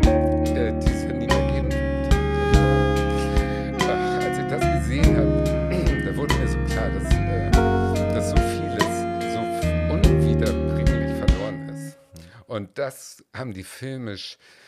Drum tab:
CC |------|------|------|------|
HH |xxxxxx|xxxxxx|xxxxxx|xxxxxx|
SD |---r--|---r--|---r--|---r--|
BD |o-o--o|o-o---|o-o--o|o-o---|

CC |---x--|
HH |xxx---|
SD |------|
BD |o-oo--|